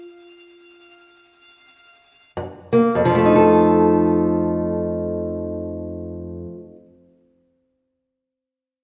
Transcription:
0.00 2.31 F5 medium
2.37 2.89 F#2 medium
2.73 2.92 A#3 medium
2.95 6.45 F2 medium
3.05 6.55 F3 medium
3.15 6.65 A3 medium
3.25 6.75 D#4 medium
3.35 6.85 A4 medium

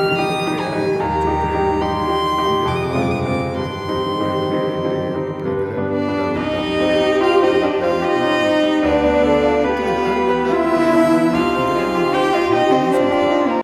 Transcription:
0.00 1.03 C2 medium
0.00 2.62 D#3 medium
0.00 0.18 G3 medium
0.00 0.18 D#4 medium
0.00 0.19 G4 medium
0.00 0.97 G4 medium
0.00 0.17 F6 loud
0.18 0.43 G3 medium
0.18 0.43 D#4 medium
0.18 0.43 G4 medium
0.18 0.61 D#6 loud
0.46 0.71 G3 medium
0.46 0.71 D#4 soft
0.46 0.71 G4 medium
0.59 1.02 G#5 loud
0.72 0.97 G3 soft
0.72 0.97 D#4 medium
0.72 0.97 G4 medium
1.00 1.26 D#2 medium
1.00 2.62 G4 medium
1.00 1.83 A#5 medium
1.26 1.51 G3 soft
1.26 1.52 D#4 medium
1.26 1.52 G4 medium
1.53 1.79 G3 medium
1.53 1.79 D#4 medium
1.53 1.79 G4 medium
1.81 2.06 G3 medium
1.81 2.07 D#4 soft
1.81 2.07 G4 medium
1.81 2.69 C6 loud
2.08 2.34 G3 soft
2.08 2.34 D#4 soft
2.08 2.35 G4 soft
2.37 2.64 G3 soft
2.37 2.64 D#4 soft
2.37 2.64 G4 medium
2.65 2.95 F2 medium
2.65 3.52 C3 medium
2.65 3.53 G#4 medium
2.65 2.77 D6 medium
2.75 2.85 D#6 medium
2.84 2.95 D6 medium
2.93 3.22 G#3 soft
2.93 3.22 C4 soft
2.93 3.23 F4 soft
2.93 3.03 D#6 medium
3.02 3.12 D6 medium
3.11 3.20 D#6 medium
3.18 3.57 D6 medium
3.26 3.54 G#3 soft
3.26 3.54 C4 soft
3.26 3.54 F4 medium
3.56 3.87 G2 medium
3.56 5.43 D#3 medium
3.56 5.43 G4 medium
3.56 5.43 C6 medium
3.88 4.17 G3 soft
3.88 4.17 C4 soft
3.88 4.17 D#4 medium
4.20 4.49 G3 soft
4.20 4.49 C4 soft
4.20 4.49 D#4 medium
4.51 4.80 G3 soft
4.51 4.81 C4 soft
4.51 4.81 D#4 medium
4.84 5.12 G3 soft
4.84 5.13 C4 soft
4.84 5.13 D#4 soft
5.14 5.43 G3 soft
5.14 5.43 C4 soft
5.14 5.44 D#4 soft
5.45 5.76 G2 medium
5.45 5.90 D3 medium
5.45 6.13 B4 medium
5.77 6.05 G3 soft
5.77 6.05 B3 soft
5.77 6.06 D4 soft
5.93 6.38 D4 medium
5.93 6.35 D5 medium
6.08 6.35 G3 soft
6.08 6.35 B3 soft
6.08 6.35 D4 soft
6.36 8.80 C2 medium
6.36 7.22 D#4 medium
6.36 8.06 G4 medium
6.36 7.20 D#5 loud
6.58 6.92 G3 medium
6.80 7.14 C4 medium
7.00 7.34 D#4 medium
7.21 7.45 F4 medium
7.21 7.55 G4 medium
7.21 7.43 F5 loud
7.42 7.64 D#4 medium
7.42 7.75 C5 medium
7.42 7.65 D#5 medium
7.62 7.83 D4 medium
7.62 7.85 D5 medium
7.62 7.95 D#5 medium
7.82 8.03 F4 medium
7.82 8.15 C5 medium
7.82 8.06 F5 medium
8.02 8.87 D#4 medium
8.02 8.47 F4 medium
8.02 8.35 G4 medium
8.02 8.83 D#5 loud
8.22 8.55 D#4 medium
8.42 8.76 C4 medium
8.42 8.85 D#4 medium
8.63 8.84 G3 medium
8.83 11.30 D2 medium
8.83 9.67 D4 medium
8.83 9.28 B4 medium
8.83 9.65 D5 loud
9.03 9.36 B3 medium
9.22 9.56 D3 medium
9.26 9.68 A4 medium
9.43 9.76 F4 medium
9.64 10.52 B3 medium
9.64 10.53 G4 medium
9.64 9.98 B4 medium
9.64 10.53 B4 loud
9.86 10.21 F4 medium
10.06 10.42 F5 medium
10.28 10.64 B4 medium
10.50 11.34 E4 medium
10.50 10.84 F4 medium
10.50 10.95 F4 medium
10.50 11.36 E5 loud
10.72 11.06 B3 medium
10.93 11.26 D3 soft
10.93 11.34 E4 medium
11.12 11.34 B3 medium
11.33 13.62 C2 medium
11.33 11.77 D#4 medium
11.33 12.16 F4 medium
11.33 12.15 F5 loud
11.55 11.87 C4 medium
11.75 12.07 D#4 medium
11.75 12.16 G#4 medium
11.95 12.26 G4 medium
12.14 12.35 G4 loud
12.14 12.95 G4 medium
12.14 12.46 C5 medium
12.14 12.36 G5 loud
12.33 12.54 F4 medium
12.33 12.65 D#5 medium
12.33 12.52 F5 medium
12.53 12.73 D#4 medium
12.53 12.74 D#5 loud
12.53 12.85 G5 medium
12.71 12.93 C4 medium
12.71 12.94 C5 medium
12.71 13.04 D#5 medium
12.91 13.50 D4 medium
12.91 13.62 F4 medium
12.91 13.24 C5 medium
12.91 13.51 D5 loud
13.12 13.42 G4 medium
13.30 13.61 D#4 medium
13.48 13.62 A#3 medium
13.48 13.62 C4 medium
13.48 13.62 A#4 medium

